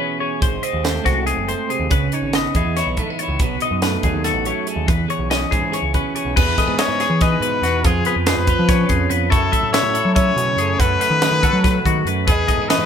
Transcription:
Already playing: E2 E3 G#4
0.00 B2 C#4 B4
0.20 G#4 C#5
0.40 G#1 G#2 C5, kick, closed hi-hat
0.63 C4 D#5, closed hi-hat
0.73 D#2
0.84 A3 C5, snare, closed hi-hat
1.04 C2 G#3 C4 F#4, kick, snare, closed hi-hat
1.15 C2
1.27 G#2 G#4, closed hi-hat
1.37 F#1
1.48 A2 C5, closed hi-hat
1.69 C3 G#4, closed hi-hat
1.80 D#2
1.90 C#2 C#3 B4, kick, closed hi-hat
2.12 D#4 C#5, closed hi-hat
2.22 G#1
2.33 B3 D#5, snare, closed hi-hat
2.55 E2 E3 D#4 G#4, kick, closed hi-hat
2.65 E2
2.77 E4 C#5, snare, closed hi-hat
2.86 B1
2.97 G#2 A3 B4, kick, closed hi-hat
3.10 B3
3.19 E4 C#5, closed hi-hat
3.28 C#2
3.39 B1 B2 B4, kick, closed hi-hat
3.60 D#5, closed hi-hat
3.65 D#4
3.71 F#2
3.82 A3 B4, snare, closed hi-hat
4.03 D#2 F#3 D#4 G#4, kick, closed hi-hat
4.13 D#2
4.24 F#4 A4, snare, closed hi-hat
4.33 A1
4.45 F#2 A3 C#5, closed hi-hat
4.67 G#4 A4, closed hi-hat
4.76 D#2
4.86 E2 B4, kick, closed hi-hat
5.08 G#4 C#5, closed hi-hat
5.19 B1
5.30 C#4 D#5, snare, closed hi-hat
5.51 G#2 E3 G#4, kick, closed hi-hat
5.62 G#2
5.72 G#4 C#5, closed hi-hat
5.83 C#2
5.93 B2 C#4 B4, kick, closed hi-hat
6.15 G#4 C#5, closed hi-hat
6.25 B1
6.36 E2 G#4 B4, kick, crash
6.58 A3 D#5, kick, snare, closed hi-hat
6.67 G#2 B3
6.78 E3 C#5 D#5, snare, closed hi-hat
6.88 G#2
7.00 G#4, snare, closed hi-hat
7.10 E3
7.21 D#4 B4 D#5, kick, snare, closed hi-hat
7.40 G#2 B2 B4, closed hi-hat
7.62 E2 B3 F#4, snare, closed hi-hat
7.84 F2 F4 G#4, kick, closed hi-hat
8.05 B3 G#4 B4, closed hi-hat
8.16 F2
8.26 F3 G#4 B4, snare, closed hi-hat
8.37 F2
8.47 F4 B4, kick, closed hi-hat
8.59 F3
8.69 C#4 C#5, kick, snare, closed hi-hat
8.87 F2 G#4, kick, closed hi-hat
9.10 F2 B3 B4, closed hi-hat
9.29 F#2 E4 A4 C#5, kick, closed hi-hat
9.51 A3 E5, kick, closed hi-hat
9.63 A2
9.73 F#3 C#5 E5, snare, closed hi-hat
9.83 A2
9.94 E4 A4, closed hi-hat
10.05 F#3
10.15 C#4 C#5 E5, kick, closed hi-hat
10.36 B2 C#3 C#5, closed hi-hat
10.56 F#2 A3 G#4, closed hi-hat
10.79 F#2 F#4 A4 B4, kick, closed hi-hat
11.01 A3 B4, snare, closed hi-hat
11.10 D#3
11.22 F#3 G#4, snare, closed hi-hat
11.31 D#3
11.43 F#4 A4, kick, closed hi-hat
11.53 F#3
11.64 A2 B4, kick, snare, closed hi-hat
11.85 G#2 D#3 F#4, kick, closed hi-hat
12.05 F#2 B4, closed hi-hat
12.27 E2 E3 B3 G#4 B4, kick, closed hi-hat
12.32 D#4
12.48 A3 D#5, kick, closed hi-hat
12.57 G#2
12.62 B3
12.69 E3 B4 D#5, snare, closed hi-hat
12.79 G#2

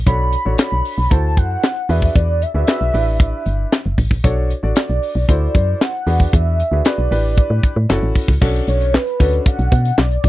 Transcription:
0.06 B1 D4 F#4 A4 C#5 B5, kick, closed hi-hat
0.33 closed hi-hat
0.45 A1 D4 F#4 A4 C#5
0.58 B5, snare, clap, closed hi-hat
0.72 B1
0.85 open hi-hat
0.98 B1
1.10 D2 E4 F#4 A4 C5 A5, kick, closed hi-hat
1.37 F#2 F#5, kick, closed hi-hat
1.63 snare, clap, closed hi-hat
1.89 E2 D4 F#4 G#4 B4 E5, open hi-hat
2.02 kick
2.15 E2 D5, kick, closed hi-hat
2.42 E5, closed hi-hat
2.54 D2 D4 F#4 G#4 B4 E5
2.67 D4 F#4 G#4 B4, snare, clap, closed hi-hat
2.81 B1
2.93 A1 D4 E4 G4 B4, open hi-hat
3.20 kick, closed hi-hat
3.46 G1, closed hi-hat
3.72 snare, clap, closed hi-hat
3.86 F#1
3.98 A1, kick, open hi-hat
4.11 A#1, kick
4.24 B1 D4 F#4 A4 C#5, kick, closed hi-hat
4.50 closed hi-hat
4.63 A1 D4 F#4 A4 D5
4.76 D5, snare, clap, closed hi-hat
4.90 B1
5.03 open hi-hat
5.15 B1
5.28 D2 E4 F#4 A4 C5 D5, kick, closed hi-hat
5.55 F#2, kick, closed hi-hat
5.81 F#5, snare, clap, closed hi-hat
6.07 E2 D4 F#4 G#4 B4, open hi-hat
6.20 kick
6.33 E2 E5, kick, closed hi-hat
6.60 closed hi-hat
6.72 D2 D4 F#4 G#4 B4
6.85 D4 F#4 G#4 B4 D5, snare, clap, closed hi-hat
6.98 B1
7.11 A1 D4 E4 G4 B4, open hi-hat
7.38 kick, closed hi-hat
7.50 A2
7.63 kick, closed hi-hat
7.76 A2
7.89 F#1 C#4 E4 F#4 A4, snare, clap, closed hi-hat
8.03 A1
8.15 kick, open hi-hat
8.28 C#2, kick
8.41 B1 C#4 D4 F#4 A4, kick, crash
8.55 closed hi-hat
8.68 B1 C#5, closed hi-hat
8.81 closed hi-hat
8.94 B4, snare, clap
9.07 closed hi-hat
9.19 D2 C#4 D4 F#4 A4, kick, open hi-hat
9.33 closed hi-hat
9.46 F#5, kick, closed hi-hat
9.59 B1, closed hi-hat
9.72 B2, kick, closed hi-hat
9.85 closed hi-hat
9.98 B1 D5, snare, clap
10.11 closed hi-hat
10.24 C#2, kick, open hi-hat

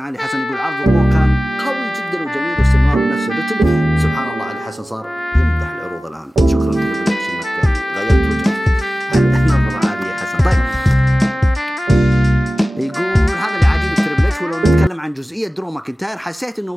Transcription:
0.19 A4
0.53 G4
0.84 C2 G3 A#3 D4
0.88 F4 G4
2.26 D4
2.58 C2
2.92 G3 A#3 D4 G4 A4
3.29 G4
3.59 D#2 G#3 A#3 C#4
3.64 F4 G4
5.02 F4
5.35 D#2
6.36 D2 G3 A3 C4, kick, closed hi-hat
6.40 E4
6.60 closed hi-hat
6.72 G4, closed hi-hat
6.94 closed hi-hat
7.06 B4, snare, closed hi-hat
7.29 closed hi-hat
7.42 A4, closed hi-hat
7.63 G4, kick, closed hi-hat
7.75 closed hi-hat
7.96 closed hi-hat
8.09 D2 G3 A3 C4 G4, kick, closed hi-hat
8.31 closed hi-hat
8.44 A4, snare, closed hi-hat
8.66 kick, closed hi-hat
8.79 G4, closed hi-hat
9.00 closed hi-hat
9.11 C2 G3 A#3 D4, closed hi-hat
9.16 F4
9.36 closed hi-hat
9.48 D#4, closed hi-hat
9.70 closed hi-hat
9.79 E4, closed hi-hat
9.83 F4, snare
10.05 closed hi-hat
10.18 closed hi-hat
10.39 C4, kick, closed hi-hat
10.51 kick, closed hi-hat
10.73 muted upright bass stroke, closed hi-hat
10.86 C2, kick, closed hi-hat
11.07 closed hi-hat
11.20 snare, closed hi-hat
11.42 kick, closed hi-hat
11.55 D4, closed hi-hat
11.77 F4, closed hi-hat
11.87 C2 G3 A#3 D4, kick, closed hi-hat, crash
11.92 F4
12.12 closed hi-hat
12.24 closed hi-hat
12.46 closed hi-hat
12.58 snare, closed hi-hat
12.81 closed hi-hat
12.94 F4, closed hi-hat
13.15 D2, kick, closed hi-hat
13.28 G4, closed hi-hat
13.49 closed hi-hat
13.62 D2, kick, closed hi-hat
13.84 closed hi-hat
13.96 snare, closed hi-hat
14.18 kick, closed hi-hat
14.31 D4, closed hi-hat
14.53 F4, closed hi-hat
14.63 D#2 G#3 A#3 C#4, closed hi-hat
14.67 F4

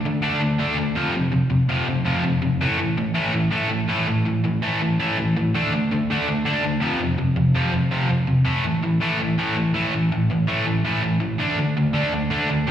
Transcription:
0.05 D3 A3
0.22 D3 A3 D4
0.40 D3 A3
0.59 D3 A3 D4
0.78 D3 A3
0.96 F2 C3 F3
1.15 F2 C3
1.32 F2 C3
1.50 F2 C3
1.69 F2 C3 F3
1.88 F2 C3
2.05 F2 C3 F3
2.23 F2 C3
2.42 F2 C3
2.61 A2 E3 A3
2.79 A2 E3
2.98 A2 E3
3.14 A2 E3 A3
3.33 A2 E3
3.51 A2 E3 A3
3.70 A2 E3
3.89 A2 E3 A3
4.08 A2 E3
4.26 A2 E3
4.45 A2 E3
4.63 A2 E3 A3
4.82 A2 E3
5.00 A2 E3 A3
5.18 A2 E3
5.37 A2 E3
5.55 D3 A3 D4
5.73 D3 A3
5.92 D3 A3
6.11 D3 A3 D4
6.29 D3 A3
6.46 D3 A3 D4
6.63 D3 A3
6.81 F2 C3 F3
7.00 F2 C3
7.18 F2 C3
7.36 F2 C3
7.55 F2 C3 F3
7.72 F2 C3
7.91 F2 C3 F3
8.09 F2 C3
8.27 F2 C3
8.45 A2 E3 A3
8.64 A2 E3
8.83 A2 E3
9.00 A2 E3 A3
9.20 A2 E3
9.38 A2 E3 A3
9.57 A2 E3
9.74 A2 E3 A3
9.93 A2 E3
10.12 A2 E3
10.30 A2 E3
10.47 A2 E3 A3
10.66 A2 E3
10.84 A2 E3 A3
11.03 A2 E3
11.20 A2 E3
11.39 D3 A3 D4
11.58 D3 A3
11.77 D3 A3
11.94 D3 A3 D4
12.13 D3 A3
12.30 D3 A3 D4
12.50 D3 A3
12.67 F2 C3

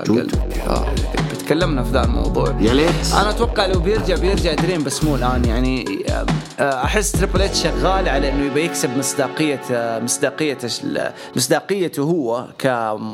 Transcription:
0.33 F#1 C#4 F#4 A4, kick, closed hi-hat
0.55 E1, closed hi-hat
0.76 A1, closed hi-hat
0.87 cross-stick
0.97 F#1, kick, open hi-hat
1.18 snare, clap, closed hi-hat
1.30 closed hi-hat
1.35 closed hi-hat
1.40 closed hi-hat
1.51 cross-stick
1.61 F#1, closed hi-hat
1.94 C#2
2.03 kick, closed hi-hat
2.25 closed hi-hat
2.36 F#1
2.46 cross-stick, closed hi-hat
2.67 kick, open hi-hat
2.79 F#1
2.89 snare, clap, closed hi-hat
3.00 A1, closed hi-hat
3.05 closed hi-hat
3.10 closed hi-hat
3.21 F#1, cross-stick
3.31 closed hi-hat
3.43 F#1, kick
3.74 F#1, kick, closed hi-hat
3.95 E1, closed hi-hat
4.16 A1, closed hi-hat
4.28 cross-stick
4.37 F#1, kick, open hi-hat
4.59 snare, clap, closed hi-hat
4.70 closed hi-hat
4.75 closed hi-hat
4.80 closed hi-hat
4.92 cross-stick
5.01 F#1, closed hi-hat
5.34 C#2
5.44 kick, closed hi-hat
5.65 closed hi-hat
5.77 closed hi-hat
5.86 cross-stick, closed hi-hat
6.08 kick, open hi-hat
6.29 snare, clap, closed hi-hat
6.41 closed hi-hat
6.45 closed hi-hat
6.50 closed hi-hat
6.62 cross-stick
6.72 closed hi-hat
6.83 kick
7.14 F#1 C#4 F#4 A4, kick, snare
7.35 F#1, kick, crash

